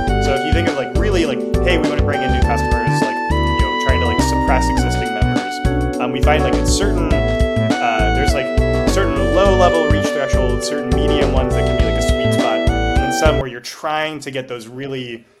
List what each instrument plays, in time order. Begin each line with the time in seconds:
Already playing: tine electric piano E4 A4 C#5
0.07 fretless electric bass G1, tine electric piano B3 F#4 G4 A4 D5, soprano saxophone F#5, closed hi-hat
0.24 snare
0.36 closed hi-hat
0.52 fretless electric bass G2, kick, closed hi-hat
0.67 snare
0.95 fretless electric bass G1, tine electric piano A3 F#4 G4 A4 D5, kick, closed hi-hat
1.01 tine electric piano B3
1.12 closed hi-hat
1.25 closed hi-hat
1.40 closed hi-hat
1.54 fretless electric bass A1, tine electric piano B3 F#4 G4 A4 D5, kick, closed hi-hat
1.69 tine electric piano B3 F#4 G4 A4 B4, closed hi-hat
1.84 snare
1.98 fretless electric bass G2, tine electric piano B3 F#4 G4 A4 D5, kick
2.13 soprano saxophone G5, closed hi-hat
2.28 fretless electric bass C#2, snare, closed hi-hat
2.42 fretless electric bass D2, tine electric piano B3 E4 F#4 A4 D5, soprano saxophone A5, kick, closed hi-hat
2.58 snare, closed hi-hat
2.71 kick, closed hi-hat
2.87 fretless electric bass D3, closed hi-hat
3.02 snare
3.30 fretless electric bass D2, tine electric piano B3 E4 F#4 A4 D5, soprano saxophone B5, closed hi-hat
3.47 closed hi-hat
3.59 kick, closed hi-hat
3.89 fretless electric bass E2, tine electric piano B3 E4 F#4 A4 D5, kick, closed hi-hat
4.05 tine electric piano B3 E4 F#4 A4 E5, closed hi-hat
4.18 fretless electric bass C2, tine electric piano C4 D#4 G4 A#4 D5, soprano saxophone A#5, snare
4.34 tine electric piano C4 D#4 G4 A#4 D5
4.47 fretless electric bass A#1, closed hi-hat
4.64 closed hi-hat
4.77 fretless electric bass B1, tine electric piano B3 D4 F#4 A4 C#5, soprano saxophone F#5, closed hi-hat
4.93 snare
5.06 closed hi-hat
5.22 fretless electric bass B2, kick, closed hi-hat
5.36 snare
5.51 closed hi-hat
5.65 fretless electric bass B1, tine electric piano B3 C#4 F#4 A4 C#5, kick, closed hi-hat
5.71 tine electric piano D4
5.81 closed hi-hat
5.93 closed hi-hat
6.23 fretless electric bass C#2, tine electric piano B3 D4 F#4 A4 C#5, kick, closed hi-hat
6.39 tine electric piano B3 D4 F#4 A4 C#5, snare, closed hi-hat
6.52 fretless electric bass A1, snare
6.68 tine electric piano F#5, kick
6.81 fretless electric bass G#1, tine electric piano E5 A5, open hi-hat
6.98 tine electric piano F#5 B5, closed hi-hat
7.11 fretless electric bass A1, tine electric piano B3 E4 G4 A4 C#5, soprano saxophone E5, kick, closed hi-hat
7.27 snare
7.40 kick, closed hi-hat
7.56 fretless electric bass A2, closed hi-hat
7.70 soprano saxophone F#5, snare
7.98 fretless electric bass A1, tine electric piano B3 E4 G4 A4 C#5, closed hi-hat
8.15 closed hi-hat
8.28 soprano saxophone E5, kick, closed hi-hat
8.57 fretless electric bass B1, tine electric piano B3 E4 G4 A4 C#5, soprano saxophone E5, kick, closed hi-hat
8.73 tine electric piano B3 E4 G4 A4 C#5, snare, closed hi-hat
8.86 fretless electric bass G1, soprano saxophone C#5, snare
9.03 tine electric piano B3 E4 G4 A4 C#5, closed hi-hat
9.16 fretless electric bass F#1, soprano saxophone D5, open hi-hat
9.32 snare, closed hi-hat
9.45 fretless electric bass G1, tine electric piano B3 F#4 G4 A4 C#5, closed hi-hat
9.53 tine electric piano D5
9.61 snare, closed hi-hat
9.74 closed hi-hat
9.90 fretless electric bass G2, kick, closed hi-hat
10.04 snare
10.33 fretless electric bass G1, tine electric piano B3 F#4 G4 A4 D5, kick, closed hi-hat
10.49 closed hi-hat
10.63 closed hi-hat
10.78 closed hi-hat
10.92 fretless electric bass A1, tine electric piano B3 F#4 G4 A4 D5, kick, closed hi-hat
11.08 tine electric piano B3 F#4 G4 A4 D5, snare, closed hi-hat
11.21 fretless electric bass F#1, snare
11.37 tine electric piano B3 F#4 G4 A4 D5, kick, closed hi-hat
11.50 fretless electric bass B1, soprano saxophone E5, open hi-hat
11.66 snare, closed hi-hat
11.79 fretless electric bass A1, tine electric piano B3 E4 G4 A4 C#5, kick, crash
11.87 tine electric piano D5
12.08 kick, closed hi-hat
12.24 fretless electric bass A2
12.38 tine electric piano B3 E4 G4 A4 D5, snare, closed hi-hat
12.67 fretless electric bass A1, tine electric piano B3 E4 G4 A4 C#5, soprano saxophone F#5, kick, closed hi-hat
12.75 tine electric piano D5
12.96 soprano saxophone G5, kick, closed hi-hat
13.25 fretless electric bass B1, tine electric piano B3 E4 G4 A4 B4, soprano saxophone E5, kick, closed hi-hat